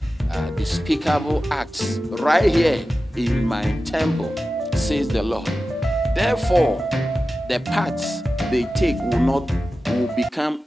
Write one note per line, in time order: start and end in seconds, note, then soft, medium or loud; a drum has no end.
0.19 0.25 D#2 soft
0.19 kick medium
0.19 shaker soft
0.33 0.42 D#2 medium
0.33 0.56 A#4 medium
0.33 closed hi-hat medium
0.33 shaker medium
0.57 0.94 A4 medium
0.57 kick medium
0.57 shaker soft
0.70 0.78 F2 medium
0.70 closed hi-hat medium
0.70 shaker soft
0.92 0.99 G4 medium
0.92 high conga medium
0.92 shaker soft
1.06 1.15 F#2 loud
1.06 1.30 D#4 medium
1.06 snare loud
1.06 closed hi-hat medium
1.06 low conga medium
1.06 shaker medium
1.29 1.35 F4 medium
1.29 kick medium
1.29 shaker soft
1.43 1.60 G4 medium
1.43 closed hi-hat medium
1.43 low conga medium
1.43 shaker soft
1.67 shaker soft
1.79 1.89 G2 medium
1.79 2.86 A3 medium
1.79 2.86 A#3 medium
1.79 2.87 F4 medium
1.79 2.18 A4 loud
1.79 closed hi-hat medium
1.79 shaker medium
2.04 high conga medium
2.04 shaker soft
2.16 2.38 A#4 medium
2.16 closed hi-hat medium
2.16 shaker soft
2.39 2.73 C5 medium
2.39 kick medium
2.39 shaker soft
2.54 2.62 A#2 medium
2.54 snare loud
2.54 closed hi-hat loud
2.54 shaker medium
2.77 high conga medium
2.77 shaker soft
2.90 kick medium
2.90 closed hi-hat medium
2.90 low conga medium
2.90 shaker soft
3.13 3.18 C3 soft
3.13 shaker soft
3.26 3.36 C3 loud
3.26 4.69 A#3 medium
3.26 4.69 D4 soft
3.26 4.69 E4 medium
3.26 kick loud
3.26 closed hi-hat medium
3.26 shaker medium
3.50 shaker soft
3.63 3.72 D3 medium
3.63 kick medium
3.63 snare soft
3.63 closed hi-hat medium
3.63 shaker soft
3.87 high conga medium
3.87 shaker soft
3.99 4.09 E2 medium
3.99 4.21 A#4 medium
3.99 snare loud
3.99 closed hi-hat loud
3.99 low conga medium
3.99 shaker medium
4.23 4.37 C5 medium
4.23 shaker soft
4.37 4.58 E5 loud
4.37 closed hi-hat medium
4.37 low conga medium
4.37 shaker soft
4.60 4.74 D5 medium
4.60 shaker soft
4.72 4.81 F2 medium
4.72 5.80 G3 medium
4.72 5.80 A3 soft
4.72 5.80 E4 medium
4.72 4.98 C5 medium
4.72 kick loud
4.72 closed hi-hat medium
4.72 shaker medium
4.96 5.11 A4 medium
4.96 high conga medium
4.96 shaker soft
5.09 5.45 B4 medium
5.09 kick medium
5.09 closed hi-hat medium
5.09 shaker medium
5.32 shaker soft
5.45 5.55 G2 loud
5.45 5.70 C5 medium
5.45 snare loud
5.45 closed hi-hat loud
5.45 shaker medium
5.68 5.84 D5 medium
5.68 high conga medium
5.68 shaker soft
5.82 6.45 E5 loud
5.82 kick medium
5.82 open hi-hat medium
5.82 low conga medium
5.82 shaker soft
6.04 kick medium
6.04 shaker soft
6.19 6.28 A2 medium
6.19 closed hi-hat medium
6.19 shaker medium
6.42 6.56 F5 loud
6.42 kick medium
6.42 shaker soft
6.56 6.64 B2 medium
6.56 6.78 D5 loud
6.56 closed hi-hat medium
6.56 shaker soft
6.78 7.48 E5 loud
6.78 high conga medium
6.78 shaker soft
6.91 7.01 C3 medium
6.91 snare loud
6.91 closed hi-hat loud
6.91 low conga medium
6.91 shaker medium
7.15 kick medium
7.15 shaker soft
7.29 closed hi-hat medium
7.29 low conga medium
7.29 shaker soft
7.52 7.57 C3 soft
7.52 shaker soft
7.65 7.74 E2 loud
7.65 8.18 F3 medium
7.65 8.18 G#3 medium
7.65 8.18 D4 medium
7.65 7.88 F5 loud
7.65 closed hi-hat medium
7.65 shaker medium
7.89 8.03 D5 medium
7.89 high conga medium
7.89 shaker soft
8.01 8.14 E5 medium
8.01 closed hi-hat medium
8.01 shaker medium
8.24 8.40 D5 medium
8.24 kick medium
8.24 shaker soft
8.39 8.47 G#2 medium
8.39 8.50 F5 medium
8.39 snare loud
8.39 closed hi-hat loud
8.39 shaker medium
8.61 9.00 E5 medium
8.61 high conga medium
8.61 shaker soft
8.75 9.08 F3 medium
8.75 9.09 G#3 soft
8.75 9.09 D4 medium
8.75 kick loud
8.75 open hi-hat medium
8.75 low conga medium
8.75 shaker soft
8.97 9.33 F5 medium
8.97 shaker soft
9.12 9.21 E2 loud
9.12 kick loud
9.12 closed hi-hat medium
9.12 shaker medium
9.35 shaker soft
9.48 9.58 F2 medium
9.48 kick medium
9.48 closed hi-hat medium
9.48 shaker soft
9.72 high conga medium
9.72 shaker soft
9.85 9.94 G#2 medium
9.85 10.09 D5 loud
9.85 snare loud
9.85 closed hi-hat loud
9.85 low conga medium
9.85 shaker medium
10.09 10.23 E5 medium
10.09 shaker soft
10.22 10.29 F5 loud
10.22 closed hi-hat medium
10.22 low conga medium
10.22 shaker soft